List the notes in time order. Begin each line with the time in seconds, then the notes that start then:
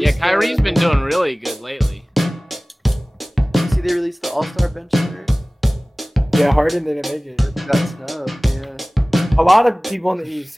0.05 kick, closed hi-hat, shaker
0.41 closed hi-hat, shaker
0.58 kick
0.76 snare, closed hi-hat, shaker
0.93 kick
1.11 closed hi-hat, shaker
1.45 closed hi-hat, shaker
1.81 kick, closed hi-hat, shaker
2.16 snare, closed hi-hat, shaker
2.51 closed hi-hat, shaker
2.85 kick, closed hi-hat, shaker
3.20 closed hi-hat, shaker
3.38 kick
3.54 snare, closed hi-hat, shaker
3.72 kick
3.89 closed hi-hat, shaker
4.24 closed hi-hat, shaker
4.41 snare
4.59 kick, closed hi-hat, shaker
4.93 snare, closed hi-hat, shaker
5.28 kick, closed hi-hat, shaker
5.63 kick, closed hi-hat, shaker
5.99 closed hi-hat, shaker
6.16 kick
6.33 snare, closed hi-hat, shaker
6.52 kick
6.69 closed hi-hat, shaker
7.04 closed hi-hat, shaker
7.39 kick, closed hi-hat
7.56 snare
7.73 snare, closed hi-hat, shaker
8.08 closed hi-hat
8.27 snare
8.44 kick, closed hi-hat, shaker
8.79 closed hi-hat, shaker
8.97 kick
9.13 snare, closed hi-hat, shaker
9.32 kick
9.49 closed hi-hat, shaker
9.84 closed hi-hat, shaker